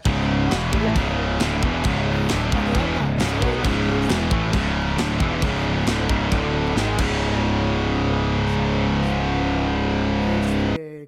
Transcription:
<<
  \new Staff \with { instrumentName = "Distorted electric guitar" } { \clef bass \time 4/4 \key cis \phrygian \tempo 4 = 134 <cis, gis, cis>4 <e, b, e>8 <a, e a>8 <cis, gis, cis>4 <d, a, d>8 <e, b, e>8 | <cis, gis, cis>4 <d, a, d>8 <cis, gis, cis>8 <e, b, e>8 <cis, gis,>8 <cis, gis, cis>8 <b, fis b>8 | <cis, gis, cis>4 <e, b, e>8 <a, e a>8 <cis, gis, cis>4 <d, a, d>8 <e, b, e>8 | <cis, gis, cis>4 <d, a, d>8 <cis, gis, cis>8 <d, a, d>4 <gis, dis gis>8 <cis, gis, cis>8~ |
<cis, gis, cis>1~ | <cis, gis, cis>1 | }
  \new Staff \with { instrumentName = "Distorted electric guitar" } { \clef bass \time 4/4 \key cis \phrygian <cis, gis, cis>4 <e, b, e>8 <a, e a>8 <cis, gis, cis>4 <d, a, d>8 <e, b, e>8 | <cis, gis, cis>4 <d, a, d>8 <cis, gis, cis>8 <e, b, e>8 <cis, gis,>8 <cis, gis, cis>8 <b, fis b>8 | <cis, gis, cis>4 <e, b, e>8 <a, e a>8 <cis, gis, cis>4 <d, a, d>8 <e, b, e>8 | <cis, gis, cis>4 <d, a, d>8 <cis, gis, cis>8 <d, a, d>4 <gis, dis gis>8 <cis, gis, cis>8~ |
<cis, gis, cis>1~ | <cis, gis, cis>1 | }
  \new Staff \with { instrumentName = "Distorted electric guitar" } { \clef bass \time 4/4 \key cis \phrygian <cis, gis, cis>4 <e, b, e>8 <a, e a>8 <cis, gis, cis>4 <d, a, d>8 <e, b, e>8 | <cis, gis, cis>4 <d, a, d>8 <cis, gis, cis>8 <e, b, e>8 <cis, gis,>8 <cis, gis, cis>8 <b, fis b>8 | <cis, gis, cis>4 <e, b, e>8 <a, e a>8 <cis, gis, cis>4 <d, a, d>8 <e, b, e>8 | <cis, gis, cis>4 <d, a, d>8 <cis, gis, cis>8 <d, a, d>4 <gis, dis gis>8 <cis, gis, cis>8~ |
<cis, gis, cis>1~ | <cis, gis, cis>1 | }
  \new Staff \with { instrumentName = "Picked electric bass" } { \clef bass \time 4/4 \key cis \phrygian cis,,4 e,,8 a,,8 cis,,4 d,,8 e,,8 | cis,,4 d,,8 cis,,8 e,,8 cis,,8 cis,,8 b,,8 | cis,,4 e,,8 a,,8 cis,,4 d,,8 e,,8 | cis,,4 d,,8 cis,,8 d,,4 gis,,8 cis,,8~ |
cis,,1~ | cis,,1 | }
  \new DrumStaff \with { instrumentName = "Drums" } \drummode { \time 4/4 <cymc bd>4 <cymc sn>8 bd8 <cymc bd>4 <cymc sn>8 bd8 | <cymc bd>4 <cymc sn>8 bd8 <cymc bd>4 <cymc sn>8 bd8 | <cymc bd>4 <cymc sn>8 bd8 <cymc bd>4 <cymc sn>8 bd8 | <cymc bd>4 <cymc sn>8 bd8 <cymc bd>4 sn8 <cymc bd>8 |
r4 r4 r4 r4 | r4 r4 r4 r4 | }
>>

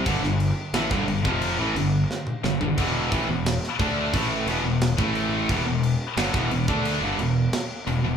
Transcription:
<<
  \new Staff \with { instrumentName = "Distorted electric guitar" } { \clef bass \time 4/4 \key e \phrygian \tempo 4 = 88 <g, d>16 <g, d>8 r16 <a, e>16 <g, d>16 <g, d>16 <f, c f>8 <a, e>16 <g, d>8 r8 <g, d>16 <g, d>16 | <e, b, e>8 <a, e>16 <e, b,>8 r16 <d a d'>8 <a, e a>8 <e, b,>16 <e, b,>8 <a, e a>8. | <e, b,>16 <e, b,>8 r16 <g, d>16 <e, b,>16 <e, b,>16 <d a d'>8 <g, d>16 <e, b,>8 r8 <e, b,>16 <e, b,>16 | }
  \new Staff \with { instrumentName = "Distorted electric guitar" } { \clef bass \time 4/4 \key e \phrygian <g, d>16 <g, d>8 r16 <a, e>16 <g, d>16 <g, d>16 <f, c f>8 <a, e>16 <g, d>8 r8 <g, d>16 <g, d>16 | <e, b, e>8 <a, e>16 <e, b,>8 r16 <d a d'>8 <a, e a>8 <e, b,>16 <e, b,>8 <a, e a>8. | <e, b,>16 <e, b,>8 r16 <g, d>16 <e, b,>16 <e, b,>16 <d a d'>8 <g, d>16 <e, b,>8 r8 <e, b,>16 <e, b,>16 | }
  \new Staff \with { instrumentName = "Distorted electric guitar" } { \clef bass \time 4/4 \key e \phrygian <g, d>16 <g, d>8 r16 <a, e>16 <g, d>16 <g, d>16 <f, c f>8 <a, e>16 <g, d>8 r8 <g, d>16 <g, d>16 | <e, b, e>8 <a, e>16 <e, b,>8 r16 <d a d'>8 <a, e a>8 <e, b,>16 <e, b,>8 <a, e a>8. | <e, b,>16 <e, b,>8 r16 <g, d>16 <e, b,>16 <e, b,>16 <d a d'>8 <g, d>16 <e, b,>8 r8 <e, b,>16 <e, b,>16 | }
  \new Staff \with { instrumentName = "Fingered electric bass" } { \clef bass \time 4/4 \key e \phrygian g,,16 g,,8 r16 a,,16 g,,16 g,,16 f,,8 a,,16 g,,8 r8 g,,16 g,,16 | e,,8 a,,16 e,,8 r16 d,8 a,,8 e,,16 e,,8 a,,8. | e,,16 e,,8 r16 g,,16 e,,16 e,,16 d,8 g,,16 e,,8 r8 e,,16 e,,16 | }
  \new DrumStaff \with { instrumentName = "Drums" } \drummode { \time 4/4 <cymc bd>16 sn16 cymc8 <cymc sn>16 <bd sn>16 cymc16 bd16 cymc8 cymc8 sn16 toml16 sn16 tomfh16 | <cymc bd>8 <cymc bd>8 <cymc sn>16 sn16 <cymc bd>8 <cymc bd>8 cymc8 <cymc sn>16 bd16 cymc8 | <cymc bd>8 cymc8 <cymc sn>16 <bd sn>16 cymc16 bd16 cymc8 cymc8 <cymc sn>8 cymc8 | }
>>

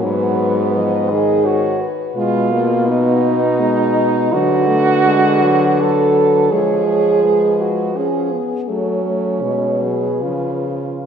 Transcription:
<<
  \new Staff \with { instrumentName = "French horn" } { \time 3/4 \key gis \dorian \tempo 4 = 83 b'4 dis''4 cis''8 b'8~ | b'8 r8 dis''2 | \key cis \phrygian b'4 b'2 | cis''8 cis''8 b'4 gis'4 |
a'8 r8 b'2 | }
  \new Staff \with { instrumentName = "French horn" } { \time 3/4 \key gis \dorian b4. gis'8 fis'8 r8 | eis'4 dis'2 | \key cis \phrygian fis'2 a'4 | gis'4. fis'8 gis'8 r8 |
cis'4. gis'8 eis'4 | }
  \new Staff \with { instrumentName = "French horn" } { \clef bass \time 3/4 \key gis \dorian fis4 eis8 dis4 r8 | gis8 ais8 b4 gis4 | \key cis \phrygian fis8 a8 gis8 fis8 fis4 | gis4 gis4 cis'8 b8 |
a8 a8 gis8 fis8 eis8 r8 | }
  \new Staff \with { instrumentName = "French horn" } { \clef bass \time 3/4 \key gis \dorian gis,2~ gis,8 r8 | b,2. | \key cis \phrygian d2. | eis2~ eis8 r8 |
fis4 b,4 cis4 | }
>>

